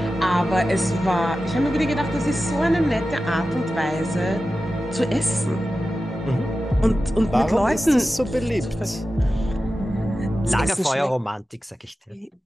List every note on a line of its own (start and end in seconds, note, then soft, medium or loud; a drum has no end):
0.00 6.70 A1 medium
0.00 6.70 A2 medium
0.00 6.73 E3 medium
0.00 4.23 F#3 medium
0.00 6.73 F#3 medium
0.00 6.74 E4 medium
0.00 6.73 A#4 medium
0.00 6.74 E5 medium
6.71 10.69 A1 medium
6.71 10.69 A2 medium
6.71 impact medium
9.18 impact medium
9.79 10.69 G3 medium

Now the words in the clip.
Aber es war, ich habe mir wieder gedacht, das ist so eine nette Art und Weise zu essen. Mhm. Und, und Warum mit Leuten. Ist das so beliebt? Lagerfeuerromantik, sag ich dir.